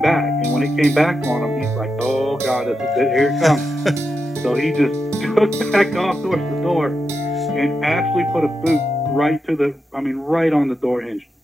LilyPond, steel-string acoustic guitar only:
\new Staff \with { instrumentName = "Steel-string acoustic guitar" } { \time 4/4 \key d \minor \tempo 4 = 77 << { r8 d'8 f'8 a'4. cis''8 cis''8 | r8 d'8 f'8 a'8 d'4 d'4 | <d' f' a'>8 d'8 a'8 d'8 <d' g' bes'>8 d'4. | } \\ { d2 a,2 | d2~ d8 a4 a8 | d4. a8 bes,4 c8 d8 | } >> }